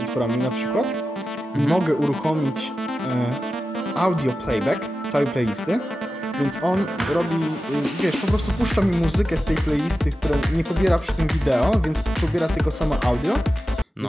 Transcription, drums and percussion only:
7.85 snare medium
7.99 snare medium
8.14 snare medium
8.28 kick loud
8.28 closed hi-hat medium
8.28 crash loud
8.39 closed hi-hat medium
8.50 cross-stick soft
8.50 open hi-hat loud
8.60 closed hi-hat medium
8.71 kick loud
8.71 clap loud
8.71 closed hi-hat medium
8.82 cross-stick medium
8.82 closed hi-hat medium
8.93 open hi-hat loud
9.03 closed hi-hat medium
9.14 kick loud
9.14 closed hi-hat medium
9.25 cross-stick soft
9.25 closed hi-hat medium
9.36 open hi-hat loud
9.47 closed hi-hat medium
9.57 kick loud
9.57 cross-stick medium
9.57 clap loud
9.57 closed hi-hat medium
9.68 closed hi-hat medium
9.79 open hi-hat loud
9.90 closed hi-hat medium
10.01 kick loud
10.01 cross-stick soft
10.01 closed hi-hat medium
10.11 closed hi-hat medium
10.22 open hi-hat loud
10.33 cross-stick medium
10.33 closed hi-hat medium
10.44 kick loud
10.44 clap loud
10.44 closed hi-hat medium
10.55 closed hi-hat medium
10.65 open hi-hat loud
10.76 cross-stick soft
10.76 closed hi-hat medium
10.87 kick loud
10.87 closed hi-hat medium
10.98 closed hi-hat medium
11.08 cross-stick medium
11.08 open hi-hat loud
11.19 closed hi-hat medium
11.30 kick loud
11.30 clap loud
11.30 closed hi-hat medium
11.41 closed hi-hat medium
11.52 cross-stick soft
11.52 open hi-hat loud
11.62 closed hi-hat medium
11.73 kick loud
11.73 closed hi-hat medium
11.84 cross-stick medium
11.84 closed hi-hat medium
11.95 open hi-hat loud
12.06 closed hi-hat medium
12.16 kick loud
12.16 clap loud
12.16 closed hi-hat medium
12.27 cross-stick soft
12.27 closed hi-hat medium
12.38 open hi-hat loud
12.49 closed hi-hat medium
12.60 kick loud
12.60 cross-stick medium
12.60 closed hi-hat medium
12.70 closed hi-hat soft
12.81 open hi-hat loud
12.92 closed hi-hat medium
13.03 kick loud
13.03 cross-stick soft
13.03 clap loud
13.03 closed hi-hat medium
13.14 closed hi-hat medium
13.24 open hi-hat loud
13.35 cross-stick medium
13.35 closed hi-hat medium
13.46 kick loud
13.46 closed hi-hat medium
13.57 clap soft
13.57 closed hi-hat medium
13.67 open hi-hat loud
13.78 cross-stick soft
13.78 closed hi-hat medium

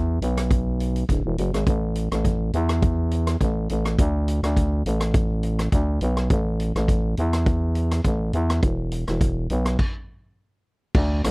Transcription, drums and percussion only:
0.22 closed hi-hat medium
0.37 cross-stick medium
0.37 closed hi-hat medium
0.51 kick medium
0.51 closed hi-hat medium
0.80 closed hi-hat medium
0.96 closed hi-hat medium
1.09 kick medium
1.09 closed hi-hat soft
1.38 closed hi-hat medium
1.54 cross-stick medium
1.54 closed hi-hat soft
1.67 kick loud
1.67 closed hi-hat medium
1.95 closed hi-hat medium
2.12 cross-stick medium
2.12 closed hi-hat soft
2.25 kick medium
2.25 closed hi-hat soft
2.53 closed hi-hat medium
2.69 cross-stick medium
2.69 closed hi-hat medium
2.82 kick loud
2.82 closed hi-hat medium
3.11 closed hi-hat medium
3.27 cross-stick medium
3.27 closed hi-hat medium
3.41 kick medium
3.41 closed hi-hat medium
3.69 closed hi-hat medium
3.85 cross-stick medium
3.85 closed hi-hat soft
3.99 kick medium
3.99 closed hi-hat medium
4.28 closed hi-hat medium
4.44 cross-stick medium
4.44 closed hi-hat medium
4.57 kick medium
4.57 closed hi-hat medium
4.86 closed hi-hat medium
5.00 cross-stick medium
5.00 closed hi-hat medium
5.14 kick loud
5.14 closed hi-hat medium
5.43 closed hi-hat medium
5.59 cross-stick medium
5.59 closed hi-hat medium
5.72 kick medium
5.72 closed hi-hat soft
6.01 closed hi-hat medium
6.17 cross-stick medium
6.17 closed hi-hat soft
6.30 kick loud
6.30 closed hi-hat medium
6.60 closed hi-hat medium
6.76 cross-stick medium
6.76 closed hi-hat soft
6.88 kick medium
6.88 closed hi-hat soft
7.17 closed hi-hat medium
7.33 cross-stick medium
7.33 closed hi-hat medium
7.46 kick loud
7.46 closed hi-hat soft
7.75 closed hi-hat medium
7.91 cross-stick medium
7.91 closed hi-hat medium
8.04 kick medium
8.04 closed hi-hat medium
8.33 closed hi-hat medium
8.50 cross-stick medium
8.50 closed hi-hat medium
8.63 kick loud
8.63 closed hi-hat medium
8.92 closed hi-hat medium
9.07 cross-stick medium
9.07 closed hi-hat soft
9.21 kick medium
9.21 closed hi-hat medium
9.50 closed hi-hat medium
9.65 cross-stick medium
9.65 closed hi-hat medium
9.79 kick medium
9.79 crash medium
10.95 kick loud
10.95 crash loud
11.24 cross-stick medium
11.24 closed hi-hat medium

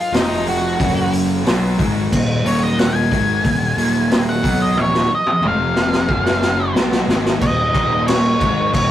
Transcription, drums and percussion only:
0.14 snare loud
0.14 open hi-hat medium
0.46 open hi-hat medium
0.80 kick loud
0.80 open hi-hat medium
1.13 open hi-hat medium
1.46 snare loud
1.46 open hi-hat medium
1.79 kick loud
1.79 open hi-hat medium
2.12 kick medium
2.12 crash medium
2.46 open hi-hat medium
2.79 snare loud
2.79 open hi-hat medium
3.12 kick loud
3.12 open hi-hat medium
3.44 kick medium
3.44 open hi-hat medium
3.78 open hi-hat medium
4.11 snare loud
4.11 open hi-hat medium
4.44 kick medium
4.44 open hi-hat medium
4.77 high tom medium
4.94 snare medium
5.26 high tom medium
5.42 mid tom medium
5.76 snare medium
5.92 snare medium
6.09 kick loud
6.26 snare medium
6.42 snare medium
6.76 snare loud
6.92 snare medium
7.09 snare medium
7.25 snare medium
7.41 kick medium
7.41 crash medium
7.74 kick loud
7.74 crash medium
8.08 snare loud
8.08 crash medium
8.41 kick loud
8.41 crash medium
8.74 kick medium
8.74 crash medium

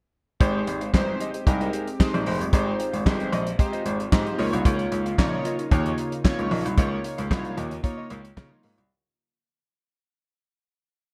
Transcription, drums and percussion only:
0.41 kick loud
0.41 closed hi-hat loud
0.67 closed hi-hat medium
0.81 closed hi-hat soft
0.94 kick loud
0.94 snare medium
0.94 clap medium
1.20 closed hi-hat medium
1.34 closed hi-hat medium
1.47 kick loud
1.47 closed hi-hat medium
1.61 closed hi-hat soft
1.73 closed hi-hat medium
1.88 closed hi-hat medium
2.00 kick loud
2.00 snare loud
2.00 clap medium
2.14 closed hi-hat soft
2.26 open hi-hat medium
2.41 closed hi-hat medium
2.53 kick loud
2.53 closed hi-hat loud
2.80 closed hi-hat medium
2.94 closed hi-hat soft
3.06 kick medium
3.06 snare loud
3.06 clap medium
3.20 closed hi-hat soft
3.33 closed hi-hat medium
3.47 closed hi-hat medium
3.59 kick loud
3.59 closed hi-hat medium
3.73 closed hi-hat soft
3.86 closed hi-hat medium
4.00 closed hi-hat soft
4.12 kick loud
4.12 snare loud
4.12 clap loud
4.26 closed hi-hat soft
4.39 open hi-hat medium
4.53 closed hi-hat medium
4.65 kick loud
4.65 closed hi-hat loud
4.79 closed hi-hat soft
4.92 closed hi-hat medium
5.06 closed hi-hat soft
5.18 kick medium
5.18 snare medium
5.18 clap medium
5.45 closed hi-hat medium
5.59 closed hi-hat soft
5.71 kick loud
5.71 closed hi-hat medium
5.86 closed hi-hat soft
5.98 closed hi-hat medium
6.12 closed hi-hat soft
6.25 kick loud
6.25 snare loud
6.25 clap medium
6.39 closed hi-hat soft
6.51 open hi-hat medium
6.66 closed hi-hat medium
6.78 kick loud
6.78 closed hi-hat loud
7.04 closed hi-hat medium
7.18 closed hi-hat soft
7.31 kick loud
7.31 snare medium
7.31 clap medium
7.45 closed hi-hat soft
7.58 closed hi-hat medium
7.71 closed hi-hat medium
7.84 kick loud
7.84 closed hi-hat medium
8.10 closed hi-hat medium
8.25 closed hi-hat medium
8.37 kick loud
8.37 snare loud
8.37 clap medium
8.63 open hi-hat medium
8.78 closed hi-hat medium

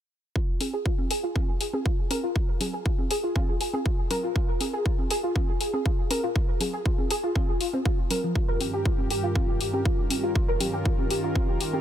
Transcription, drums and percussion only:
0.36 kick loud
0.61 open hi-hat loud
0.61 high conga medium
0.86 kick loud
0.98 high conga medium
1.11 open hi-hat medium
1.36 kick loud
1.36 high conga medium
1.61 open hi-hat medium
1.73 high conga medium
1.86 kick loud
2.11 open hi-hat medium
2.11 high conga medium
2.36 kick loud
2.61 open hi-hat loud
2.61 high conga medium
2.61 low conga medium
2.86 kick loud
2.98 high conga medium
3.11 open hi-hat medium
3.36 kick loud
3.36 high conga medium
3.61 open hi-hat loud
3.73 high conga medium
3.86 kick loud
4.11 open hi-hat medium
4.11 high conga medium
4.11 low conga medium
4.36 kick loud
4.61 open hi-hat loud
4.61 high conga medium
4.86 kick loud
4.99 high conga medium
5.11 open hi-hat medium
5.36 kick loud
5.36 high conga medium
5.61 open hi-hat loud
5.74 high conga medium
5.86 kick loud
6.11 open hi-hat medium
6.11 high conga medium
6.36 kick loud
6.61 open hi-hat loud
6.61 high conga medium
6.61 low conga medium
6.86 kick loud
6.98 high conga medium
7.11 open hi-hat medium
7.36 kick loud
7.36 high conga medium
7.61 open hi-hat loud
7.73 high conga medium
7.86 kick loud
8.11 open hi-hat medium
8.11 high conga medium
8.11 low conga medium
8.35 kick loud
8.60 open hi-hat medium
8.60 high conga medium
8.86 kick loud
8.98 high conga medium
9.10 open hi-hat medium
9.35 kick loud
9.35 high conga medium
9.61 open hi-hat loud
9.73 high conga medium
9.85 kick loud
10.10 open hi-hat medium
10.10 high conga medium
10.35 kick loud
10.60 open hi-hat medium
10.60 high conga medium
10.60 low conga medium
10.86 kick loud
10.98 high conga medium
11.11 open hi-hat medium
11.35 kick loud
11.35 high conga medium
11.61 open hi-hat loud
11.73 high conga medium

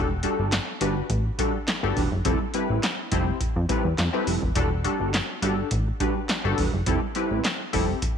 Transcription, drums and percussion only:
0.23 closed hi-hat medium
0.52 snare loud
0.52 clap medium
0.52 closed hi-hat medium
0.81 closed hi-hat medium
1.10 kick loud
1.10 closed hi-hat medium
1.39 kick medium
1.39 closed hi-hat medium
1.68 snare loud
1.68 clap medium
1.68 closed hi-hat medium
1.96 kick medium
1.96 open hi-hat medium
2.25 kick loud
2.25 closed hi-hat medium
2.54 closed hi-hat medium
2.83 snare loud
2.83 clap medium
2.83 closed hi-hat medium
3.12 kick medium
3.12 closed hi-hat medium
3.41 kick loud
3.41 closed hi-hat medium
3.69 kick loud
3.69 closed hi-hat medium
3.98 snare loud
3.98 clap medium
3.98 closed hi-hat medium
4.27 open hi-hat medium
4.42 kick medium
4.55 kick loud
4.55 closed hi-hat loud
4.85 closed hi-hat medium
5.14 snare loud
5.14 clap medium
5.14 closed hi-hat medium
5.43 closed hi-hat medium
5.71 kick loud
5.71 closed hi-hat medium
6.00 kick medium
6.00 closed hi-hat medium
6.29 snare loud
6.29 clap medium
6.29 closed hi-hat medium
6.58 kick medium
6.58 open hi-hat medium
6.86 kick loud
6.86 closed hi-hat medium
7.15 closed hi-hat medium
7.44 snare loud
7.44 clap medium
7.44 closed hi-hat medium
7.73 kick medium
7.73 open hi-hat medium
8.02 kick loud
8.02 closed hi-hat medium

